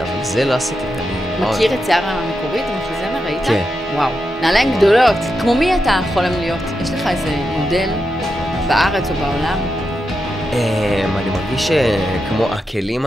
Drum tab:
SD |----------------|----------------|----------------|----o-----------|
T2 |----------------|----------------|-o----o---o-----|------o---o---o-|
FT |----------------|----------------|o-o--oo-oo-o-oo-|o-o--ooooo-o-oo-|
BD |----------------|----------------|o-------o-----o-|--------o-------|

SD |----------------|
T2 |-o----o---o-----|
FT |o-o--oo-oo-o-oo-|
BD |o-------o-------|